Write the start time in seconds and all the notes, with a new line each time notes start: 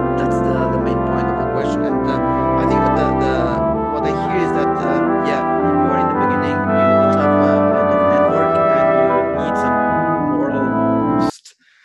Already playing: C2 F3 F4
0.01 G3 B3
0.28 A3
0.56 E4
0.81 F3 G3 F4
1.08 B3
1.33 B1 G3 A3
1.62 D4 F4
1.88 C2 G3 C4 E4
2.15 B3
2.41 E3 C4
2.68 D4 A4
2.94 E3 E4 G4
3.35 F4
3.46 D2 E4
3.75 A4
4.00 E2 G3 G4
4.27 B3
4.53 C4 E4
4.81 D4 F4
5.07 G3 E4 G4
5.59 F2 C4 D4
5.86 C4 A4
6.13 G2 G3 B3 B4
6.40 E3
6.66 A3 B3 E5
6.93 G3
7.19 D3 B3 D4 D5
7.46 A3
7.72 F#2 B3 D4 D5
8.26 E2 G3 B3 E5
8.54 G3
9.09 B4
9.36 E2 G#3 B3 G#4
9.90 G#1 E4
10.18 D4
10.45 A1 A3 C4 E4
10.74 C4
11.00 B1 C4 D4